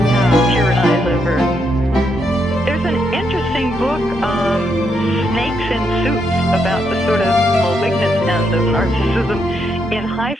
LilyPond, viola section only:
\new Staff \with { instrumentName = "Viola section" } { \time 2/4 \key f \major \tempo 4 = 117 << { r8 d'16 r8. d'16 r16 | r8 c'16 r8. c'16 r16 | a'2~ | a'4 g'4 |
f'4 e'4 | f'4 a'4 | f'8 g'8 a'4 | g'4 g'4 |
f'4 e'4 | f'4. r8 | } \\ { r8 f16 r8. f16 r16 | r8 f16 r8. g16 r16 | a4 a4 | c'4 bes4 |
a4 a4 | c'8 c'8 a4 | a4 a4 | bes4 bes4 |
a4 bes4 | a4. r8 | } >> }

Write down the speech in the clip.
yeah. tyrannize over there's an interesting book, um, Snakes in Suits, about the sort of malignant end of narcissism in high